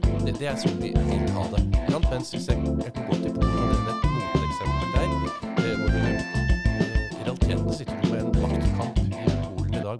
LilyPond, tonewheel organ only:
\new Staff \with { instrumentName = "Tonewheel organ" } { \time 4/4 \key d \dorian \tempo 4 = 97 <f a b e'>8 r8 <f a bes b f'>4 r2 | <f a c' e'>8 r8 <f a c' e'>4 r2 | <f a c' e'>8 r8 <e f a c'>4 r2 | <f a b e'>8 r8 <f a b e'>4 r2 | }